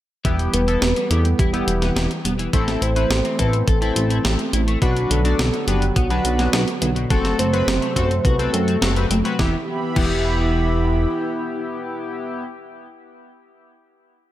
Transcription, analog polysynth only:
0.25 0.64 B3 loud
0.25 0.64 E4 medium
0.25 0.64 G4 loud
0.68 0.83 B3 medium
0.68 0.83 E4 medium
0.68 0.83 A4 loud
1.10 1.26 B3 medium
1.10 1.26 E4 medium
1.10 1.26 G4 loud
1.53 1.93 B3 medium
1.53 1.93 E4 medium
1.53 1.93 G4 medium
1.96 2.06 B3 medium
1.96 2.06 E4 medium
1.96 2.06 G4 medium
2.53 2.93 C4 loud
2.53 2.93 E4 medium
2.53 2.93 A4 loud
2.96 3.12 C4 medium
2.96 3.12 E4 medium
2.96 3.12 B4 loud
3.39 3.55 C4 medium
3.39 3.55 E4 medium
3.39 3.55 A4 medium
3.82 4.21 C4 medium
3.82 4.21 E4 medium
3.82 4.21 A4 loud
4.25 4.35 C4 medium
4.25 4.35 E4 medium
4.25 4.35 A4 medium
4.82 5.21 D4 loud
4.82 5.21 F#4 medium
4.82 5.21 B4 loud
5.25 5.40 D4 medium
5.25 5.40 F#4 medium
5.25 5.40 D5 loud
5.68 5.83 D4 medium
5.68 5.83 F#4 medium
5.68 5.83 B4 loud
6.11 6.50 D4 medium
6.11 6.50 F#4 medium
6.11 6.50 B4 medium
6.54 6.63 D4 medium
6.54 6.63 F#4 medium
6.54 6.63 B4 medium
7.10 7.50 C4 loud
7.10 7.50 F#4 medium
7.10 7.50 A4 loud
7.53 7.69 C4 medium
7.53 7.69 F#4 medium
7.53 7.69 B4 loud
7.96 8.12 C4 medium
7.96 8.12 F#4 medium
7.96 8.12 A4 loud
8.39 8.78 C4 medium
8.39 8.78 F#4 medium
8.39 8.79 A4 loud
8.82 8.92 C4 medium
8.82 8.92 F#4 medium
8.82 8.92 A4 medium
8.96 9.06 C4 medium
8.96 9.06 F#4 medium
8.96 9.06 B4 medium
9.25 9.36 C4 loud
9.25 9.36 F#4 medium
9.25 9.36 B4 loud
9.39 9.55 B3 medium
9.39 9.55 E4 medium
9.39 9.55 G4 loud
9.96 12.44 B3 medium
9.96 12.44 E4 medium
9.96 12.44 G4 medium

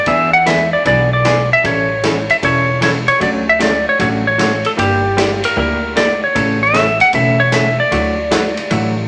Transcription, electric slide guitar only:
0.08 0.31 E5 loud
0.33 0.46 F#5 medium
0.47 0.73 E5 loud
0.73 0.86 D5 medium
0.87 1.10 D5 loud
1.13 1.49 D5 loud
1.53 1.66 E5 loud
1.66 2.32 C#5 loud
2.31 2.36 E5 medium
2.45 2.80 C#5 loud
2.83 2.90 C#5 medium
3.08 3.22 C#5 medium
3.23 3.29 D5 medium
3.49 3.61 E5 medium
3.62 3.85 D5 medium
3.89 4.00 C#5 medium
4.01 4.08 C#5 loud
4.27 4.67 C#5 loud
4.66 4.71 A4 medium
4.79 5.45 G4 loud
5.45 5.57 A#4 medium
5.59 5.95 A#4 medium
5.97 6.23 D5 loud
6.24 6.63 C#5 loud
6.63 7.01 E5 medium
7.01 7.14 F#5 medium
7.15 7.41 E5 medium
7.40 7.54 C#5 loud
7.54 7.79 E5 medium
7.80 9.07 D5 medium

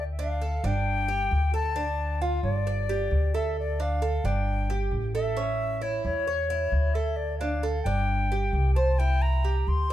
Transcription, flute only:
0.21 0.67 F5 medium
0.66 1.54 G5 loud
1.55 2.23 A5 loud
2.22 2.43 F5 medium
2.44 3.36 D5 loud
3.35 3.57 E5 medium
3.59 3.83 D5 medium
3.81 4.27 F5 medium
4.26 4.88 G5 medium
5.15 5.84 E5 medium
5.82 6.05 C#5 medium
6.05 6.96 C#5 medium
6.94 7.18 E5 medium
7.16 7.38 D5 medium
7.39 7.82 F5 medium
7.83 8.71 G5 loud
8.75 9.00 A5 loud
8.99 9.23 G5 loud
9.22 9.70 A#5 loud
9.68 9.93 C6 loud

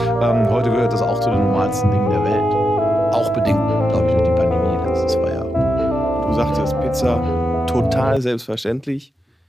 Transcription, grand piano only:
0.00 1.28 A#1 soft
0.00 1.34 A#2 soft
0.00 0.40 G4 soft
0.16 0.53 D5 soft
0.40 0.76 G4 soft
0.63 0.86 F4 soft
0.86 1.22 G4 soft
1.09 1.32 D5 soft
1.33 3.42 G#1 soft
1.58 1.98 B4 soft
1.84 2.22 G#2 soft
2.07 2.45 B4 soft
2.31 2.68 E5 soft
2.54 2.91 B4 soft
2.77 3.00 A4 soft
2.98 3.36 B4 soft
3.22 3.46 E5 soft
3.46 5.52 A1 soft
3.69 4.07 A4 soft
3.94 4.31 E2 soft
4.17 4.53 A4 soft
4.39 4.76 E5 soft
4.62 4.99 A4 soft
4.85 5.08 G4 soft
5.08 5.46 A4 soft
5.31 5.55 E5 soft
5.56 6.26 C2 soft
5.79 6.18 A4 soft
6.03 6.25 C5 soft
6.03 6.25 E5 soft
6.27 6.99 D2 soft
6.52 6.75 B4 soft
6.77 6.99 B4 soft
6.77 7.00 F5 soft
7.02 7.77 E2 soft
7.27 7.69 G#4 soft
7.53 7.77 B4 soft
7.53 7.77 E5 soft
7.79 8.17 A1 soft
8.06 8.17 A4 soft

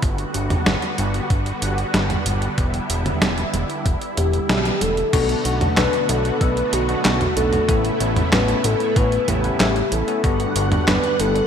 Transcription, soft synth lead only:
4.17 4.83 G4 loud
4.81 5.45 A4 loud
5.77 6.07 B4 loud
6.09 6.43 A4 loud
6.41 6.74 B4 loud
6.73 7.36 F#4 loud
7.37 7.97 A4 loud
8.33 8.66 B4 loud
8.65 8.98 A4 loud
8.96 9.30 B4 loud
9.28 9.94 G4 loud
9.92 10.56 A4 medium
10.88 11.21 B4 loud
11.20 11.47 A4 loud

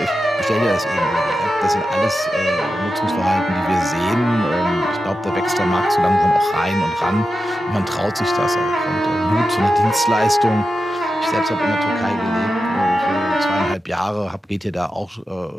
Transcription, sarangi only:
0.00 0.11 F5 medium
0.09 0.25 D#5 medium
0.23 0.41 D5 medium
0.39 0.56 C#5 medium
0.55 0.71 D#5 medium
0.69 0.83 D5 medium
0.84 1.00 C#5 medium
0.99 1.17 A#4 medium
1.15 1.32 D5 medium
1.30 1.47 A#4 medium
1.46 1.61 A4 medium
1.60 1.77 G#4 medium
1.75 1.88 A#4 medium
1.89 2.04 C#5 medium
2.03 2.20 D5 medium
2.18 2.35 D#5 medium
2.33 2.49 C#5 medium
2.48 2.64 D5 medium
2.63 2.93 D4 medium
2.92 3.08 D#4 medium
3.07 3.21 A#3 medium
3.22 3.38 C#4 medium
3.36 3.52 D4 medium
3.51 3.67 D#4 medium
3.65 3.82 C#4 medium
3.81 3.96 D4 medium
3.95 4.11 D#4 medium
4.10 4.24 F4 medium
4.24 4.54 D4 medium
4.53 4.68 D#4 medium
4.67 4.85 F4 medium
4.83 4.97 D4 medium
5.26 5.87 F4 medium
5.85 6.45 G#4 medium
6.43 7.04 A#4 medium
7.02 7.89 F4 medium
8.18 8.76 F4 medium
8.75 9.31 D#4 medium
9.31 9.62 F4 medium
9.60 9.86 G#4 medium
9.85 9.92 C#5 medium
9.90 10.20 A#4 loud
10.18 10.48 G#4 medium
10.47 11.05 F4 medium
11.03 11.62 D#4 medium
11.60 11.91 D4 medium
11.89 12.20 A#3 medium
12.18 12.49 A3 medium
12.47 12.76 A#3 medium
12.75 13.05 C#4 medium
13.03 13.33 D#4 medium
13.32 13.62 D4 medium
13.60 13.74 F4 medium

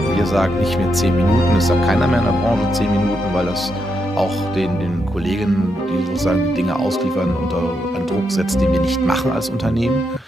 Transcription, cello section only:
0.08 2.51 F2 medium
2.50 4.75 G2 soft
5.19 5.56 G#3 medium
5.59 5.79 A#3 medium
5.77 6.16 C4 medium
6.16 6.54 D4 medium
6.53 7.29 C4 medium
7.29 8.09 B3 medium
8.11 8.51 G3 medium
8.52 9.64 C4 medium
9.82 10.17 C4 medium

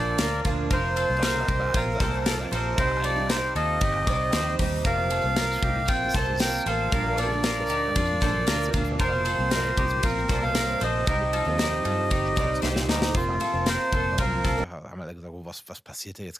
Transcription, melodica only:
0.00 0.41 D5 loud
0.73 1.79 C5 loud
1.76 2.19 A#4 medium
2.20 2.27 A#4 medium
2.27 2.39 A4 medium
2.54 2.80 A#4 medium
2.79 3.05 C5 loud
3.04 3.31 D5 loud
3.30 3.54 C5 loud
3.56 4.55 D#5 loud
4.86 5.92 F5 loud
5.89 6.16 G5 loud
6.15 6.39 A5 loud
6.41 6.68 G5 loud
6.66 7.20 F5 loud
7.18 8.70 D5 loud
9.00 10.07 C5 loud
10.04 10.44 A#4 loud
10.43 10.83 F5 loud
10.83 12.60 D#5 loud
12.89 13.16 D#4 medium
13.16 13.69 F4 loud
13.68 14.21 C5 loud
14.20 14.64 A#4 loud

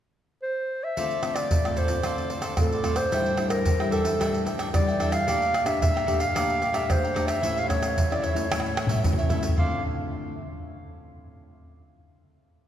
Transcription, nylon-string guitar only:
0.97 1.48 D3 medium
0.97 1.13 A3 medium
0.97 1.13 C4 soft
0.97 1.13 F4 medium
1.23 1.59 A3 medium
1.23 1.59 C4 soft
1.23 1.60 F4 medium
1.50 2.02 A2 medium
1.64 1.87 A3 medium
1.64 1.87 C4 medium
1.64 1.87 F4 medium
1.88 1.99 A3 medium
1.88 1.99 C4 medium
1.88 2.00 F4 medium
2.04 2.55 D3 medium
2.04 2.54 A3 medium
2.04 2.54 C4 soft
2.04 2.54 F4 medium
2.58 3.09 A2 medium
2.58 2.81 A3 medium
2.58 2.81 C4 medium
2.58 2.81 F4 medium
2.83 3.09 A3 medium
2.83 3.09 C4 medium
2.83 3.09 F4 medium
3.11 3.63 A2 medium
3.11 3.34 G3 soft
3.11 3.34 D4 medium
3.11 3.35 E4 medium
3.37 3.63 G3 medium
3.37 3.63 D4 medium
3.37 3.64 E4 medium
3.65 4.17 E3 medium
3.79 4.02 G3 medium
3.79 4.02 D4 medium
3.79 4.02 E4 medium
4.04 4.14 G3 medium
4.04 4.14 D4 medium
4.04 4.15 E4 medium
4.19 4.71 A2 medium
4.19 4.69 G3 medium
4.19 4.69 D4 soft
4.19 4.69 E4 medium
4.73 5.25 E3 medium
4.73 4.89 G3 medium
4.73 4.89 D4 medium
4.73 4.90 E4 medium
4.99 5.17 G3 medium
4.99 5.17 D4 soft
4.99 5.17 E4 medium
5.27 5.78 A#2 medium
5.27 5.53 A3 medium
5.27 5.53 D4 medium
5.27 5.53 G4 medium
5.65 6.03 A3 medium
5.65 6.03 D4 medium
5.65 6.03 G4 medium
5.81 6.32 A#2 medium
6.07 6.24 A3 medium
6.07 6.24 D4 medium
6.07 6.24 G4 medium
6.35 6.86 A#2 medium
6.35 6.61 A3 medium
6.35 6.61 D4 medium
6.35 6.61 G4 medium
6.74 7.11 A3 medium
6.74 7.11 D4 medium
6.74 7.11 G4 medium
6.89 7.40 A#2 medium
7.15 7.38 A3 medium
7.15 7.39 D4 medium
7.15 7.39 G4 medium
7.42 7.94 A2 medium
7.42 7.66 A3 medium
7.42 7.66 C#4 soft
7.42 7.66 E4 medium
7.69 7.95 A3 medium
7.69 7.95 C#4 soft
7.69 7.95 E4 medium
7.96 8.48 E3 medium
8.11 8.33 A3 medium
8.11 8.33 C#4 medium
8.11 8.34 E4 medium
8.35 8.45 A3 medium
8.35 8.46 C#4 medium
8.35 8.46 E4 medium
8.51 9.02 A2 medium
8.51 9.00 A3 medium
8.51 9.01 C#4 soft
8.51 9.01 E4 medium
9.05 9.56 E3 medium
9.05 9.27 A3 medium
9.05 9.28 C#4 medium
9.05 9.28 E4 medium
9.31 9.56 A3 soft
9.31 9.56 C#4 medium
9.31 9.57 E4 medium
9.58 10.36 D3 medium
9.58 10.36 A3 medium
9.58 10.36 C4 medium
9.58 10.36 F4 medium

